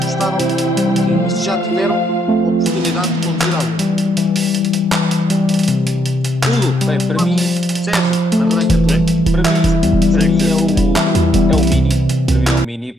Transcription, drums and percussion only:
0.02 closed hi-hat
0.21 closed hi-hat
0.40 closed hi-hat
0.49 closed hi-hat
0.58 closed hi-hat
0.77 closed hi-hat
0.96 closed hi-hat
2.66 closed hi-hat
2.85 closed hi-hat
3.04 closed hi-hat
3.23 closed hi-hat
3.41 clap, closed hi-hat
3.51 closed hi-hat
3.60 closed hi-hat
3.79 closed hi-hat
3.98 closed hi-hat
4.17 closed hi-hat
4.36 open hi-hat
4.55 closed hi-hat
4.65 closed hi-hat
4.73 closed hi-hat
4.92 clap, closed hi-hat
5.11 closed hi-hat
5.30 closed hi-hat
5.49 closed hi-hat
5.54 closed hi-hat
5.59 closed hi-hat
5.63 closed hi-hat
5.68 closed hi-hat
5.87 closed hi-hat
6.06 closed hi-hat
6.25 closed hi-hat
6.43 clap, closed hi-hat
6.53 closed hi-hat
6.62 closed hi-hat
6.81 closed hi-hat
7.00 closed hi-hat
7.19 closed hi-hat
7.38 open hi-hat
7.57 closed hi-hat
7.63 closed hi-hat
7.69 closed hi-hat
7.75 closed hi-hat
7.94 clap, closed hi-hat
8.13 closed hi-hat
8.32 closed hi-hat
8.51 closed hi-hat
8.61 closed hi-hat
8.70 closed hi-hat
8.89 closed hi-hat
9.08 closed hi-hat
9.26 closed hi-hat
9.45 clap, closed hi-hat
9.55 closed hi-hat
9.64 closed hi-hat
9.83 closed hi-hat
10.02 closed hi-hat
10.21 closed hi-hat
10.40 open hi-hat
10.58 closed hi-hat
10.68 closed hi-hat
10.77 closed hi-hat
10.96 clap, closed hi-hat
11.15 closed hi-hat
11.34 closed hi-hat
11.53 closed hi-hat
11.58 closed hi-hat
11.63 closed hi-hat
11.67 closed hi-hat
11.72 closed hi-hat
11.91 closed hi-hat
12.09 closed hi-hat
12.28 closed hi-hat
12.47 clap, closed hi-hat
12.57 closed hi-hat

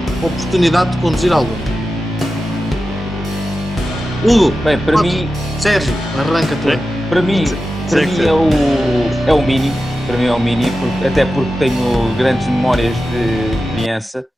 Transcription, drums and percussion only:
0.07 kick, open hi-hat
1.13 kick, open hi-hat
1.66 kick
2.19 snare, open hi-hat
2.72 kick
3.25 open hi-hat
3.77 kick, snare, crash
4.30 kick
5.34 open hi-hat
5.88 kick, crash
6.42 snare
7.46 kick, open hi-hat
8.01 snare
8.25 floor tom
8.51 kick, crash
9.31 kick
9.57 open hi-hat
10.62 snare, open hi-hat
11.15 kick
11.67 open hi-hat
11.94 kick
12.73 kick, open hi-hat
13.53 kick
13.78 open hi-hat

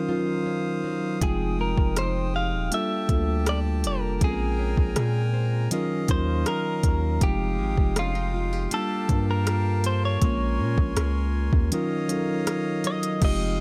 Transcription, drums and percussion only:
1.22 kick, closed hi-hat
1.78 kick
1.97 cross-stick, closed hi-hat
2.72 closed hi-hat
3.09 kick, closed hi-hat
3.46 cross-stick, closed hi-hat
3.84 closed hi-hat
4.21 kick, closed hi-hat
4.77 kick
4.96 cross-stick, closed hi-hat
5.71 closed hi-hat
6.08 kick, closed hi-hat
6.46 cross-stick, closed hi-hat
6.83 kick, closed hi-hat
7.21 kick, closed hi-hat
7.78 kick
7.96 cross-stick, closed hi-hat
8.71 closed hi-hat
9.09 kick, closed hi-hat
9.47 cross-stick, closed hi-hat
9.84 closed hi-hat
10.22 kick, closed hi-hat
10.78 kick
10.97 cross-stick, closed hi-hat
11.53 kick
11.72 closed hi-hat
12.09 closed hi-hat
12.47 cross-stick, closed hi-hat
12.84 closed hi-hat
13.03 closed hi-hat
13.22 kick, closed hi-hat, crash

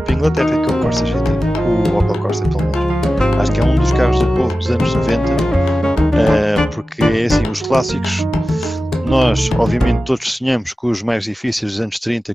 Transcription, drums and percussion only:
0.08 high bongo, low bongo, high conga
0.23 high bongo, high conga
0.37 high bongo, high conga
0.52 high bongo, high conga
0.67 high bongo, high conga
0.82 high bongo, high conga
0.97 high bongo, high conga
1.13 high conga
1.26 high bongo, low bongo, high conga
1.41 high bongo, high conga
1.55 high bongo, high conga
1.71 high conga
1.85 high bongo, high conga
2.00 high bongo, high conga
2.14 high bongo, high conga
2.30 high bongo, high conga
2.45 high conga
2.59 low bongo, high conga
2.74 high bongo, high conga
2.88 high bongo, high conga
3.03 high bongo, high conga
3.18 high bongo, high conga
3.32 high bongo, high conga
3.47 high conga
3.62 high bongo, low bongo, high conga
3.77 high bongo, high conga
3.91 high bongo, high conga
4.06 high conga
4.21 high bongo, high conga
4.36 high bongo, high conga
4.50 high bongo, high conga
4.65 high bongo, high conga
4.80 high bongo, low bongo, high conga
4.95 high bongo, high conga
5.09 high bongo, high conga
5.24 high bongo, high conga
5.38 high bongo, high conga
5.53 high bongo, high conga
5.67 high bongo, high conga
5.83 high conga
5.97 high bongo, low bongo, high conga
6.12 high bongo, high conga
6.27 low bongo, high conga
6.56 low bongo, high conga
7.01 low bongo, high conga
7.30 low bongo, high conga
7.45 high bongo, high conga
7.60 high bongo, high conga
7.75 high bongo, high conga
7.90 high bongo, high conga
8.04 high bongo, high conga
8.19 high conga
8.34 high bongo, low bongo, high conga
8.48 high bongo, high conga
8.63 high bongo, high conga
8.78 high conga
8.92 high bongo, high conga
9.07 high bongo, high conga
9.22 high bongo, high conga
9.37 high bongo, high conga
9.51 high bongo, low bongo, high conga
9.66 high bongo, high conga
9.81 low bongo, low conga

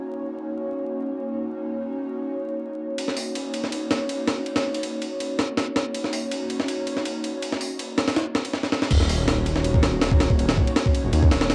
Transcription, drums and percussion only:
2.98 ride
3.08 snare
3.16 open hi-hat
3.35 ride
3.53 ride
3.63 snare
3.72 ride
3.91 snare, ride
4.09 ride
4.28 snare, ride
4.46 ride
4.56 snare, ride
4.75 ride
4.83 ride
5.02 ride
5.20 ride
5.39 snare, ride
5.57 snare, ride
5.76 snare, ride
5.95 ride
6.04 snare
6.13 open hi-hat
6.32 ride
6.50 ride
6.60 snare
6.68 ride
6.87 ride
6.97 snare
7.05 ride
7.24 ride
7.42 ride
7.52 snare
7.61 open hi-hat
7.79 ride
7.98 snare, ride
8.08 snare, ride
8.16 snare, ride
8.35 snare
8.45 ride
8.53 snare
8.63 snare
8.72 snare
8.82 snare
8.91 kick, crash, ride
9.00 snare
9.09 open hi-hat
9.28 snare, ride
9.46 ride
9.56 snare
9.64 ride
9.74 kick
9.83 snare, ride
10.02 snare, ride
10.11 kick
10.20 snare, ride
10.30 kick
10.39 ride
10.49 snare, ride
10.57 kick
10.67 ride
10.76 snare, ride
10.86 kick
10.94 ride
11.13 ride
11.23 kick
11.31 snare, ride
11.41 snare
11.50 snare, ride

